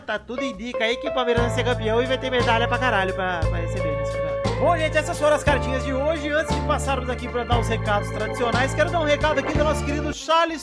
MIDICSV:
0, 0, Header, 1, 7, 480
1, 0, Start_track
1, 0, Tempo, 681044
1, 973, Time_signature, 12, 3, 24, 8
1, 7140, End_track
2, 0, Start_track
2, 0, Title_t, "Clean electric guitar"
2, 0, Program_c, 0, 27
2, 269, Note_on_c, 0, 73, 62
2, 332, Note_off_c, 0, 73, 0
2, 524, Note_on_c, 0, 72, 57
2, 732, Note_off_c, 0, 72, 0
2, 750, Note_on_c, 0, 76, 66
2, 1704, Note_off_c, 0, 76, 0
2, 1706, Note_on_c, 0, 73, 64
2, 2429, Note_off_c, 0, 73, 0
2, 2431, Note_on_c, 0, 72, 55
2, 2671, Note_off_c, 0, 72, 0
2, 2679, Note_on_c, 0, 73, 57
2, 2892, Note_off_c, 0, 73, 0
2, 2921, Note_on_c, 0, 73, 63
2, 3133, Note_off_c, 0, 73, 0
2, 3160, Note_on_c, 0, 72, 61
2, 3841, Note_off_c, 0, 72, 0
2, 3886, Note_on_c, 0, 74, 57
2, 4804, Note_off_c, 0, 74, 0
2, 7140, End_track
3, 0, Start_track
3, 0, Title_t, "Grand piano"
3, 0, Program_c, 1, 0
3, 6730, Note_on_c, 1, 65, 71
3, 6731, Note_on_c, 1, 69, 61
3, 6732, Note_on_c, 1, 74, 76
3, 6911, Note_off_c, 1, 65, 0
3, 6912, Note_off_c, 1, 69, 0
3, 6912, Note_off_c, 1, 74, 0
3, 6969, Note_on_c, 1, 65, 50
3, 6971, Note_on_c, 1, 69, 49
3, 6974, Note_on_c, 1, 74, 61
3, 7140, Note_off_c, 1, 65, 0
3, 7140, Note_off_c, 1, 69, 0
3, 7140, Note_off_c, 1, 74, 0
3, 7140, End_track
4, 0, Start_track
4, 0, Title_t, "Tonewheel organ"
4, 0, Program_c, 2, 16
4, 957, Note_on_c, 2, 69, 47
4, 958, Note_on_c, 2, 57, 47
4, 958, Note_on_c, 2, 61, 47
4, 959, Note_on_c, 2, 67, 49
4, 3821, Note_off_c, 2, 69, 0
4, 3822, Note_off_c, 2, 57, 0
4, 3822, Note_off_c, 2, 61, 0
4, 3822, Note_off_c, 2, 67, 0
4, 3854, Note_on_c, 2, 65, 51
4, 3855, Note_on_c, 2, 57, 53
4, 3856, Note_on_c, 2, 62, 53
4, 3858, Note_on_c, 2, 72, 53
4, 5280, Note_off_c, 2, 65, 0
4, 5281, Note_off_c, 2, 57, 0
4, 5282, Note_off_c, 2, 62, 0
4, 5283, Note_off_c, 2, 72, 0
4, 5292, Note_on_c, 2, 57, 48
4, 5293, Note_on_c, 2, 72, 50
4, 5295, Note_on_c, 2, 61, 49
4, 5298, Note_on_c, 2, 67, 49
4, 6520, Note_on_c, 2, 55, 52
4, 6534, Note_off_c, 2, 57, 0
4, 6542, Note_on_c, 2, 57, 58
4, 6561, Note_on_c, 2, 59, 56
4, 6581, Note_on_c, 2, 60, 54
4, 6600, Note_on_c, 2, 62, 57
4, 6622, Note_on_c, 2, 64, 59
4, 6640, Note_on_c, 2, 65, 57
4, 6649, Note_off_c, 2, 67, 0
4, 6658, Note_on_c, 2, 67, 56
4, 6677, Note_on_c, 2, 69, 58
4, 6684, Note_off_c, 2, 55, 0
4, 6695, Note_off_c, 2, 57, 0
4, 6697, Note_on_c, 2, 71, 55
4, 6704, Note_off_c, 2, 59, 0
4, 6713, Note_off_c, 2, 72, 0
4, 6714, Note_off_c, 2, 60, 0
4, 6718, Note_off_c, 2, 61, 0
4, 6722, Note_on_c, 2, 72, 55
4, 6724, Note_off_c, 2, 62, 0
4, 6732, Note_off_c, 2, 65, 0
4, 6735, Note_off_c, 2, 64, 0
4, 6735, Note_on_c, 2, 62, 59
4, 6738, Note_on_c, 2, 57, 63
4, 6740, Note_on_c, 2, 65, 62
4, 6740, Note_on_c, 2, 74, 64
4, 6753, Note_off_c, 2, 67, 0
4, 6763, Note_off_c, 2, 69, 0
4, 6772, Note_off_c, 2, 71, 0
4, 6785, Note_off_c, 2, 72, 0
4, 7140, Note_off_c, 2, 57, 0
4, 7140, Note_off_c, 2, 62, 0
4, 7140, Note_off_c, 2, 65, 0
4, 7140, Note_off_c, 2, 74, 0
4, 7140, End_track
5, 0, Start_track
5, 0, Title_t, "Clean electric guitar"
5, 0, Program_c, 3, 27
5, 964, Note_on_c, 3, 57, 51
5, 969, Note_on_c, 3, 61, 52
5, 972, Note_on_c, 3, 67, 55
5, 976, Note_on_c, 3, 72, 60
5, 1113, Note_off_c, 3, 57, 0
5, 1115, Note_off_c, 3, 61, 0
5, 1117, Note_off_c, 3, 67, 0
5, 1118, Note_off_c, 3, 72, 0
5, 1684, Note_on_c, 3, 72, 46
5, 1691, Note_on_c, 3, 67, 41
5, 1693, Note_on_c, 3, 61, 42
5, 1698, Note_on_c, 3, 57, 41
5, 1833, Note_off_c, 3, 72, 0
5, 1837, Note_off_c, 3, 67, 0
5, 1838, Note_off_c, 3, 61, 0
5, 1841, Note_off_c, 3, 57, 0
5, 3132, Note_on_c, 3, 72, 46
5, 3134, Note_on_c, 3, 67, 47
5, 3140, Note_on_c, 3, 61, 42
5, 3144, Note_on_c, 3, 57, 43
5, 3278, Note_off_c, 3, 72, 0
5, 3280, Note_off_c, 3, 67, 0
5, 3283, Note_off_c, 3, 61, 0
5, 3284, Note_off_c, 3, 57, 0
5, 3857, Note_on_c, 3, 50, 48
5, 3859, Note_on_c, 3, 60, 51
5, 3865, Note_on_c, 3, 65, 60
5, 3867, Note_on_c, 3, 69, 57
5, 4001, Note_off_c, 3, 50, 0
5, 4002, Note_off_c, 3, 60, 0
5, 4005, Note_off_c, 3, 65, 0
5, 4006, Note_off_c, 3, 69, 0
5, 4570, Note_on_c, 3, 69, 54
5, 4577, Note_on_c, 3, 65, 49
5, 4582, Note_on_c, 3, 60, 50
5, 4585, Note_on_c, 3, 50, 47
5, 4718, Note_off_c, 3, 69, 0
5, 4721, Note_off_c, 3, 65, 0
5, 4724, Note_off_c, 3, 60, 0
5, 4725, Note_off_c, 3, 50, 0
5, 5294, Note_on_c, 3, 57, 57
5, 5299, Note_on_c, 3, 61, 56
5, 5301, Note_on_c, 3, 67, 60
5, 5307, Note_on_c, 3, 72, 60
5, 5439, Note_off_c, 3, 57, 0
5, 5441, Note_off_c, 3, 61, 0
5, 5442, Note_off_c, 3, 67, 0
5, 5445, Note_off_c, 3, 72, 0
5, 6008, Note_on_c, 3, 72, 49
5, 6014, Note_on_c, 3, 67, 51
5, 6016, Note_on_c, 3, 61, 46
5, 6018, Note_on_c, 3, 57, 45
5, 6155, Note_off_c, 3, 72, 0
5, 6158, Note_off_c, 3, 67, 0
5, 6159, Note_off_c, 3, 61, 0
5, 6160, Note_off_c, 3, 57, 0
5, 6729, Note_on_c, 3, 50, 71
5, 6737, Note_on_c, 3, 53, 68
5, 6737, Note_on_c, 3, 57, 70
5, 6742, Note_on_c, 3, 62, 78
5, 6874, Note_off_c, 3, 50, 0
5, 6879, Note_off_c, 3, 53, 0
5, 6879, Note_off_c, 3, 57, 0
5, 6881, Note_off_c, 3, 62, 0
5, 7140, End_track
6, 0, Start_track
6, 0, Title_t, "Fingered electric bass"
6, 0, Program_c, 4, 33
6, 966, Note_on_c, 4, 33, 61
6, 1663, Note_off_c, 4, 33, 0
6, 1686, Note_on_c, 4, 33, 61
6, 2383, Note_off_c, 4, 33, 0
6, 2413, Note_on_c, 4, 33, 71
6, 3107, Note_off_c, 4, 33, 0
6, 3133, Note_on_c, 4, 33, 63
6, 3827, Note_off_c, 4, 33, 0
6, 3853, Note_on_c, 4, 38, 67
6, 4547, Note_off_c, 4, 38, 0
6, 4580, Note_on_c, 4, 38, 71
6, 5270, Note_off_c, 4, 38, 0
6, 5299, Note_on_c, 4, 33, 74
6, 5988, Note_off_c, 4, 33, 0
6, 6015, Note_on_c, 4, 33, 63
6, 6705, Note_off_c, 4, 33, 0
6, 6731, Note_on_c, 4, 38, 78
6, 7140, Note_off_c, 4, 38, 0
6, 7140, End_track
7, 0, Start_track
7, 0, Title_t, "Drums"
7, 965, Note_on_c, 9, 42, 53
7, 968, Note_on_c, 9, 36, 78
7, 1035, Note_off_c, 9, 42, 0
7, 1039, Note_off_c, 9, 36, 0
7, 1206, Note_on_c, 9, 42, 43
7, 1276, Note_off_c, 9, 42, 0
7, 1447, Note_on_c, 9, 42, 42
7, 1517, Note_off_c, 9, 42, 0
7, 1688, Note_on_c, 9, 42, 59
7, 1697, Note_on_c, 9, 38, 75
7, 1759, Note_off_c, 9, 42, 0
7, 1767, Note_off_c, 9, 38, 0
7, 1928, Note_on_c, 9, 42, 45
7, 1999, Note_off_c, 9, 42, 0
7, 2172, Note_on_c, 9, 42, 45
7, 2243, Note_off_c, 9, 42, 0
7, 2410, Note_on_c, 9, 42, 60
7, 2412, Note_on_c, 9, 36, 76
7, 2480, Note_off_c, 9, 42, 0
7, 2482, Note_off_c, 9, 36, 0
7, 2652, Note_on_c, 9, 42, 44
7, 2722, Note_off_c, 9, 42, 0
7, 2892, Note_on_c, 9, 42, 47
7, 2963, Note_off_c, 9, 42, 0
7, 3132, Note_on_c, 9, 42, 58
7, 3140, Note_on_c, 9, 38, 78
7, 3202, Note_off_c, 9, 42, 0
7, 3211, Note_off_c, 9, 38, 0
7, 3374, Note_on_c, 9, 42, 41
7, 3445, Note_off_c, 9, 42, 0
7, 3611, Note_on_c, 9, 42, 47
7, 3620, Note_on_c, 9, 38, 23
7, 3682, Note_off_c, 9, 42, 0
7, 3690, Note_off_c, 9, 38, 0
7, 3848, Note_on_c, 9, 42, 54
7, 3854, Note_on_c, 9, 36, 77
7, 3918, Note_off_c, 9, 42, 0
7, 3924, Note_off_c, 9, 36, 0
7, 4093, Note_on_c, 9, 42, 42
7, 4163, Note_off_c, 9, 42, 0
7, 4339, Note_on_c, 9, 42, 41
7, 4410, Note_off_c, 9, 42, 0
7, 4576, Note_on_c, 9, 42, 57
7, 4584, Note_on_c, 9, 38, 80
7, 4646, Note_off_c, 9, 42, 0
7, 4655, Note_off_c, 9, 38, 0
7, 4822, Note_on_c, 9, 42, 44
7, 4892, Note_off_c, 9, 42, 0
7, 5063, Note_on_c, 9, 42, 43
7, 5134, Note_off_c, 9, 42, 0
7, 5298, Note_on_c, 9, 36, 81
7, 5299, Note_on_c, 9, 42, 61
7, 5368, Note_off_c, 9, 36, 0
7, 5369, Note_off_c, 9, 42, 0
7, 5535, Note_on_c, 9, 42, 49
7, 5606, Note_off_c, 9, 42, 0
7, 5776, Note_on_c, 9, 42, 48
7, 5847, Note_off_c, 9, 42, 0
7, 6007, Note_on_c, 9, 42, 63
7, 6015, Note_on_c, 9, 38, 75
7, 6077, Note_off_c, 9, 42, 0
7, 6086, Note_off_c, 9, 38, 0
7, 6254, Note_on_c, 9, 42, 45
7, 6325, Note_off_c, 9, 42, 0
7, 6490, Note_on_c, 9, 42, 52
7, 6491, Note_on_c, 9, 36, 57
7, 6498, Note_on_c, 9, 38, 23
7, 6560, Note_off_c, 9, 42, 0
7, 6562, Note_off_c, 9, 36, 0
7, 6569, Note_off_c, 9, 38, 0
7, 6730, Note_on_c, 9, 49, 84
7, 6732, Note_on_c, 9, 36, 93
7, 6801, Note_off_c, 9, 49, 0
7, 6802, Note_off_c, 9, 36, 0
7, 6969, Note_on_c, 9, 51, 56
7, 7040, Note_off_c, 9, 51, 0
7, 7140, End_track
0, 0, End_of_file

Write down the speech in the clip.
tá tudo indica aí que o Palmeiras vai ser campeão e vai ter medalha pra caralho pra, pra receber nesse campeonato. Bom, gente, essas foram as cartinhas de hoje. Antes de passarmos aqui pra dar os recados tradicionais, quero dar um recado aqui do nosso querido Charles